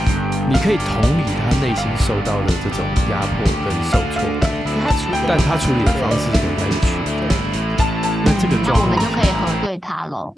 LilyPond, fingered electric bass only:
\new Staff \with { instrumentName = "Fingered electric bass" } { \clef bass \time 4/4 \key g \dorian \tempo 4 = 124 g,,4 g,,8 g,,8 g,,8 g,,8 g,,8 g,,8 | g,,8 g,,8 g,,8 g,,8 bes,,8 g,,8 d,8 e,8 | d,4 d,8 d,8 d,8 d,8 d,8 d,8 | d,8 d,8 d,8 d,8 f,8 d,8 g,,8 a,,8 |
a,,4 a,,8 a,,8 a,,8 a,,8 a,,8 a,,8 | }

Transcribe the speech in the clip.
你可以同理他内心受到的这种压迫跟受挫感。可他处理的，但他处理的方式是给人家一拳。对，那这个、嗯，那我们就可以核对他喽。